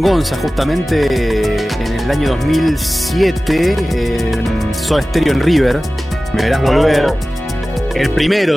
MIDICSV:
0, 0, Header, 1, 5, 480
1, 0, Start_track
1, 0, Key_signature, 4, "minor"
1, 0, Tempo, 550459
1, 53, Time_signature, 4, 2, 24, 8
1, 7216, End_track
2, 0, Start_track
2, 0, Title_t, "Grand piano"
2, 0, Program_c, 0, 0
2, 0, Control_c, 0, 64, 127
2, 41, Note_on_c, 0, 59, 75
2, 50, Note_on_c, 0, 64, 69
2, 61, Note_on_c, 0, 66, 68
2, 71, Note_on_c, 0, 73, 82
2, 1256, Note_on_c, 0, 76, 73
2, 1371, Note_off_c, 0, 76, 0
2, 1380, Note_on_c, 0, 78, 74
2, 1458, Note_off_c, 0, 59, 0
2, 1463, Note_off_c, 0, 64, 0
2, 1468, Note_off_c, 0, 66, 0
2, 1474, Note_off_c, 0, 73, 0
2, 1486, Note_off_c, 0, 78, 0
2, 1487, Note_on_c, 0, 59, 61
2, 1491, Note_on_c, 0, 64, 54
2, 1494, Note_on_c, 0, 81, 73
2, 1496, Note_on_c, 0, 66, 57
2, 1501, Note_on_c, 0, 73, 64
2, 1717, Note_off_c, 0, 81, 0
2, 1734, Note_on_c, 0, 80, 68
2, 1947, Note_off_c, 0, 59, 0
2, 1957, Note_off_c, 0, 80, 0
2, 1960, Note_on_c, 0, 59, 75
2, 1967, Note_off_c, 0, 64, 0
2, 1970, Note_on_c, 0, 63, 68
2, 1975, Note_off_c, 0, 66, 0
2, 1977, Note_off_c, 0, 73, 0
2, 1980, Note_on_c, 0, 64, 69
2, 1984, Control_c, 0, 64, 0
2, 1990, Note_on_c, 0, 73, 84
2, 2156, Control_c, 0, 64, 127
2, 3852, Note_off_c, 0, 59, 0
2, 3857, Note_off_c, 0, 63, 0
2, 3862, Note_off_c, 0, 64, 0
2, 3867, Note_off_c, 0, 73, 0
2, 3880, Note_on_c, 0, 59, 74
2, 3890, Note_on_c, 0, 63, 69
2, 3900, Note_on_c, 0, 64, 69
2, 3911, Note_on_c, 0, 73, 85
2, 5314, Note_off_c, 0, 73, 0
2, 5335, Note_on_c, 0, 75, 69
2, 5341, Note_on_c, 0, 66, 62
2, 5562, Note_off_c, 0, 75, 0
2, 5565, Note_off_c, 0, 66, 0
2, 5575, Note_on_c, 0, 78, 69
2, 5693, Note_off_c, 0, 78, 0
2, 5700, Note_on_c, 0, 76, 62
2, 5705, Note_on_c, 0, 68, 54
2, 5772, Note_off_c, 0, 59, 0
2, 5777, Note_off_c, 0, 63, 0
2, 5782, Note_off_c, 0, 64, 0
2, 5799, Note_on_c, 0, 59, 74
2, 5809, Note_on_c, 0, 64, 69
2, 5820, Note_on_c, 0, 66, 66
2, 5823, Control_c, 0, 64, 0
2, 5830, Note_on_c, 0, 73, 86
2, 5927, Note_off_c, 0, 76, 0
2, 5930, Note_off_c, 0, 68, 0
2, 5972, Control_c, 0, 64, 127
2, 7216, Note_off_c, 0, 59, 0
2, 7216, Note_off_c, 0, 64, 0
2, 7216, Note_off_c, 0, 66, 0
2, 7216, Note_off_c, 0, 73, 0
2, 7216, End_track
3, 0, Start_track
3, 0, Title_t, "String section"
3, 0, Program_c, 1, 48
3, 0, Note_on_c, 1, 52, 81
3, 0, Note_on_c, 1, 59, 73
3, 51, Note_on_c, 1, 66, 87
3, 1939, Note_off_c, 1, 52, 0
3, 1974, Note_on_c, 1, 52, 80
3, 5777, Note_off_c, 1, 66, 0
3, 5779, Note_off_c, 1, 52, 0
3, 5781, Note_off_c, 1, 59, 0
3, 5812, Note_on_c, 1, 59, 76
3, 5813, Note_on_c, 1, 66, 90
3, 5815, Note_on_c, 1, 52, 78
3, 7216, Note_off_c, 1, 52, 0
3, 7216, Note_off_c, 1, 59, 0
3, 7216, Note_off_c, 1, 66, 0
3, 7216, End_track
4, 0, Start_track
4, 0, Title_t, "Log drum bass"
4, 0, Program_c, 2, 39
4, 54, Note_on_c, 2, 30, 106
4, 391, Note_off_c, 2, 30, 0
4, 417, Note_on_c, 2, 30, 80
4, 746, Note_off_c, 2, 30, 0
4, 773, Note_on_c, 2, 32, 92
4, 995, Note_off_c, 2, 32, 0
4, 1138, Note_on_c, 2, 32, 94
4, 1245, Note_off_c, 2, 32, 0
4, 1253, Note_on_c, 2, 30, 86
4, 1369, Note_off_c, 2, 30, 0
4, 1618, Note_on_c, 2, 32, 93
4, 1725, Note_off_c, 2, 32, 0
4, 1733, Note_on_c, 2, 32, 81
4, 1849, Note_off_c, 2, 32, 0
4, 1857, Note_on_c, 2, 30, 89
4, 1973, Note_on_c, 2, 37, 105
4, 1986, Note_off_c, 2, 30, 0
4, 2311, Note_off_c, 2, 37, 0
4, 2338, Note_on_c, 2, 37, 96
4, 2666, Note_off_c, 2, 37, 0
4, 2694, Note_on_c, 2, 35, 93
4, 3031, Note_off_c, 2, 35, 0
4, 3173, Note_on_c, 2, 37, 90
4, 3395, Note_off_c, 2, 37, 0
4, 3411, Note_on_c, 2, 35, 96
4, 3634, Note_off_c, 2, 35, 0
4, 3652, Note_on_c, 2, 35, 100
4, 3875, Note_off_c, 2, 35, 0
4, 3893, Note_on_c, 2, 37, 119
4, 4231, Note_off_c, 2, 37, 0
4, 4257, Note_on_c, 2, 35, 85
4, 4586, Note_off_c, 2, 35, 0
4, 4614, Note_on_c, 2, 37, 101
4, 5059, Note_off_c, 2, 37, 0
4, 5093, Note_on_c, 2, 37, 92
4, 5315, Note_off_c, 2, 37, 0
4, 5331, Note_on_c, 2, 35, 91
4, 5554, Note_off_c, 2, 35, 0
4, 5574, Note_on_c, 2, 37, 96
4, 5689, Note_off_c, 2, 37, 0
4, 5698, Note_on_c, 2, 37, 85
4, 5812, Note_on_c, 2, 30, 114
4, 5825, Note_off_c, 2, 37, 0
4, 6150, Note_off_c, 2, 30, 0
4, 6178, Note_on_c, 2, 30, 87
4, 6507, Note_off_c, 2, 30, 0
4, 6534, Note_on_c, 2, 30, 91
4, 6871, Note_off_c, 2, 30, 0
4, 7013, Note_on_c, 2, 32, 95
4, 7216, Note_off_c, 2, 32, 0
4, 7216, End_track
5, 0, Start_track
5, 0, Title_t, "Drums"
5, 53, Note_on_c, 9, 36, 116
5, 54, Note_on_c, 9, 82, 63
5, 141, Note_off_c, 9, 36, 0
5, 141, Note_off_c, 9, 82, 0
5, 180, Note_on_c, 9, 45, 55
5, 180, Note_on_c, 9, 82, 56
5, 267, Note_off_c, 9, 45, 0
5, 267, Note_off_c, 9, 82, 0
5, 294, Note_on_c, 9, 82, 93
5, 381, Note_off_c, 9, 82, 0
5, 418, Note_on_c, 9, 36, 88
5, 419, Note_on_c, 9, 82, 54
5, 420, Note_on_c, 9, 37, 97
5, 505, Note_off_c, 9, 36, 0
5, 506, Note_off_c, 9, 82, 0
5, 507, Note_off_c, 9, 37, 0
5, 533, Note_on_c, 9, 82, 81
5, 535, Note_on_c, 9, 36, 92
5, 620, Note_off_c, 9, 82, 0
5, 622, Note_off_c, 9, 36, 0
5, 658, Note_on_c, 9, 82, 45
5, 745, Note_off_c, 9, 82, 0
5, 773, Note_on_c, 9, 45, 95
5, 773, Note_on_c, 9, 82, 98
5, 860, Note_off_c, 9, 45, 0
5, 860, Note_off_c, 9, 82, 0
5, 895, Note_on_c, 9, 37, 88
5, 899, Note_on_c, 9, 82, 53
5, 982, Note_off_c, 9, 37, 0
5, 986, Note_off_c, 9, 82, 0
5, 1013, Note_on_c, 9, 36, 119
5, 1015, Note_on_c, 9, 82, 77
5, 1100, Note_off_c, 9, 36, 0
5, 1102, Note_off_c, 9, 82, 0
5, 1136, Note_on_c, 9, 37, 90
5, 1138, Note_on_c, 9, 82, 48
5, 1223, Note_off_c, 9, 37, 0
5, 1226, Note_off_c, 9, 82, 0
5, 1253, Note_on_c, 9, 82, 82
5, 1340, Note_off_c, 9, 82, 0
5, 1379, Note_on_c, 9, 82, 50
5, 1382, Note_on_c, 9, 38, 67
5, 1466, Note_off_c, 9, 82, 0
5, 1469, Note_off_c, 9, 38, 0
5, 1493, Note_on_c, 9, 36, 90
5, 1493, Note_on_c, 9, 82, 76
5, 1494, Note_on_c, 9, 39, 91
5, 1580, Note_off_c, 9, 36, 0
5, 1580, Note_off_c, 9, 82, 0
5, 1581, Note_off_c, 9, 39, 0
5, 1617, Note_on_c, 9, 82, 53
5, 1621, Note_on_c, 9, 38, 70
5, 1704, Note_off_c, 9, 82, 0
5, 1708, Note_off_c, 9, 38, 0
5, 1734, Note_on_c, 9, 82, 87
5, 1735, Note_on_c, 9, 37, 91
5, 1735, Note_on_c, 9, 38, 62
5, 1821, Note_off_c, 9, 82, 0
5, 1822, Note_off_c, 9, 37, 0
5, 1822, Note_off_c, 9, 38, 0
5, 1858, Note_on_c, 9, 82, 61
5, 1945, Note_off_c, 9, 82, 0
5, 1973, Note_on_c, 9, 82, 61
5, 1974, Note_on_c, 9, 36, 113
5, 2061, Note_off_c, 9, 36, 0
5, 2061, Note_off_c, 9, 82, 0
5, 2100, Note_on_c, 9, 45, 57
5, 2100, Note_on_c, 9, 82, 57
5, 2187, Note_off_c, 9, 45, 0
5, 2187, Note_off_c, 9, 82, 0
5, 2213, Note_on_c, 9, 82, 95
5, 2301, Note_off_c, 9, 82, 0
5, 2338, Note_on_c, 9, 36, 89
5, 2338, Note_on_c, 9, 82, 55
5, 2339, Note_on_c, 9, 37, 95
5, 2425, Note_off_c, 9, 36, 0
5, 2425, Note_off_c, 9, 82, 0
5, 2426, Note_off_c, 9, 37, 0
5, 2454, Note_on_c, 9, 82, 82
5, 2455, Note_on_c, 9, 36, 93
5, 2541, Note_off_c, 9, 82, 0
5, 2542, Note_off_c, 9, 36, 0
5, 2578, Note_on_c, 9, 82, 46
5, 2665, Note_off_c, 9, 82, 0
5, 2693, Note_on_c, 9, 82, 102
5, 2780, Note_off_c, 9, 82, 0
5, 2815, Note_on_c, 9, 37, 91
5, 2819, Note_on_c, 9, 82, 51
5, 2902, Note_off_c, 9, 37, 0
5, 2906, Note_off_c, 9, 82, 0
5, 2933, Note_on_c, 9, 36, 127
5, 2934, Note_on_c, 9, 82, 77
5, 3020, Note_off_c, 9, 36, 0
5, 3021, Note_off_c, 9, 82, 0
5, 3055, Note_on_c, 9, 37, 100
5, 3057, Note_on_c, 9, 82, 50
5, 3142, Note_off_c, 9, 37, 0
5, 3144, Note_off_c, 9, 82, 0
5, 3170, Note_on_c, 9, 82, 83
5, 3257, Note_off_c, 9, 82, 0
5, 3297, Note_on_c, 9, 82, 50
5, 3299, Note_on_c, 9, 37, 94
5, 3384, Note_off_c, 9, 82, 0
5, 3386, Note_off_c, 9, 37, 0
5, 3411, Note_on_c, 9, 82, 76
5, 3412, Note_on_c, 9, 36, 89
5, 3498, Note_off_c, 9, 82, 0
5, 3499, Note_off_c, 9, 36, 0
5, 3535, Note_on_c, 9, 82, 52
5, 3622, Note_off_c, 9, 82, 0
5, 3652, Note_on_c, 9, 82, 86
5, 3739, Note_off_c, 9, 82, 0
5, 3776, Note_on_c, 9, 82, 60
5, 3778, Note_on_c, 9, 37, 100
5, 3863, Note_off_c, 9, 82, 0
5, 3865, Note_off_c, 9, 37, 0
5, 3891, Note_on_c, 9, 82, 64
5, 3893, Note_on_c, 9, 36, 108
5, 3979, Note_off_c, 9, 82, 0
5, 3980, Note_off_c, 9, 36, 0
5, 4017, Note_on_c, 9, 45, 59
5, 4017, Note_on_c, 9, 82, 56
5, 4105, Note_off_c, 9, 45, 0
5, 4105, Note_off_c, 9, 82, 0
5, 4132, Note_on_c, 9, 82, 98
5, 4219, Note_off_c, 9, 82, 0
5, 4257, Note_on_c, 9, 36, 87
5, 4257, Note_on_c, 9, 82, 55
5, 4258, Note_on_c, 9, 37, 93
5, 4344, Note_off_c, 9, 36, 0
5, 4344, Note_off_c, 9, 82, 0
5, 4345, Note_off_c, 9, 37, 0
5, 4373, Note_on_c, 9, 82, 78
5, 4374, Note_on_c, 9, 36, 89
5, 4460, Note_off_c, 9, 82, 0
5, 4461, Note_off_c, 9, 36, 0
5, 4498, Note_on_c, 9, 82, 46
5, 4585, Note_off_c, 9, 82, 0
5, 4612, Note_on_c, 9, 82, 99
5, 4699, Note_off_c, 9, 82, 0
5, 4735, Note_on_c, 9, 37, 92
5, 4738, Note_on_c, 9, 82, 51
5, 4822, Note_off_c, 9, 37, 0
5, 4825, Note_off_c, 9, 82, 0
5, 4852, Note_on_c, 9, 36, 122
5, 4853, Note_on_c, 9, 82, 81
5, 4940, Note_off_c, 9, 36, 0
5, 4940, Note_off_c, 9, 82, 0
5, 4975, Note_on_c, 9, 37, 92
5, 4977, Note_on_c, 9, 82, 47
5, 5062, Note_off_c, 9, 37, 0
5, 5064, Note_off_c, 9, 82, 0
5, 5090, Note_on_c, 9, 82, 82
5, 5177, Note_off_c, 9, 82, 0
5, 5217, Note_on_c, 9, 82, 50
5, 5220, Note_on_c, 9, 38, 68
5, 5304, Note_off_c, 9, 82, 0
5, 5307, Note_off_c, 9, 38, 0
5, 5331, Note_on_c, 9, 82, 76
5, 5332, Note_on_c, 9, 36, 89
5, 5419, Note_off_c, 9, 36, 0
5, 5419, Note_off_c, 9, 82, 0
5, 5456, Note_on_c, 9, 82, 50
5, 5544, Note_off_c, 9, 82, 0
5, 5573, Note_on_c, 9, 37, 86
5, 5573, Note_on_c, 9, 38, 65
5, 5573, Note_on_c, 9, 82, 88
5, 5660, Note_off_c, 9, 82, 0
5, 5661, Note_off_c, 9, 37, 0
5, 5661, Note_off_c, 9, 38, 0
5, 5697, Note_on_c, 9, 82, 59
5, 5784, Note_off_c, 9, 82, 0
5, 5812, Note_on_c, 9, 82, 63
5, 5813, Note_on_c, 9, 36, 112
5, 5899, Note_off_c, 9, 82, 0
5, 5900, Note_off_c, 9, 36, 0
5, 5939, Note_on_c, 9, 45, 58
5, 5939, Note_on_c, 9, 82, 55
5, 6026, Note_off_c, 9, 45, 0
5, 6026, Note_off_c, 9, 82, 0
5, 6053, Note_on_c, 9, 82, 90
5, 6140, Note_off_c, 9, 82, 0
5, 6178, Note_on_c, 9, 36, 86
5, 6178, Note_on_c, 9, 82, 56
5, 6179, Note_on_c, 9, 37, 93
5, 6265, Note_off_c, 9, 36, 0
5, 6266, Note_off_c, 9, 37, 0
5, 6266, Note_off_c, 9, 82, 0
5, 6293, Note_on_c, 9, 82, 77
5, 6295, Note_on_c, 9, 36, 93
5, 6380, Note_off_c, 9, 82, 0
5, 6382, Note_off_c, 9, 36, 0
5, 6419, Note_on_c, 9, 82, 44
5, 6506, Note_off_c, 9, 82, 0
5, 6534, Note_on_c, 9, 82, 100
5, 6621, Note_off_c, 9, 82, 0
5, 6656, Note_on_c, 9, 37, 89
5, 6660, Note_on_c, 9, 82, 52
5, 6744, Note_off_c, 9, 37, 0
5, 6747, Note_off_c, 9, 82, 0
5, 6774, Note_on_c, 9, 36, 125
5, 6775, Note_on_c, 9, 82, 75
5, 6861, Note_off_c, 9, 36, 0
5, 6862, Note_off_c, 9, 82, 0
5, 6897, Note_on_c, 9, 37, 94
5, 6900, Note_on_c, 9, 82, 49
5, 6984, Note_off_c, 9, 37, 0
5, 6987, Note_off_c, 9, 82, 0
5, 7013, Note_on_c, 9, 82, 84
5, 7100, Note_off_c, 9, 82, 0
5, 7139, Note_on_c, 9, 82, 48
5, 7142, Note_on_c, 9, 37, 97
5, 7216, Note_off_c, 9, 37, 0
5, 7216, Note_off_c, 9, 82, 0
5, 7216, End_track
0, 0, End_of_file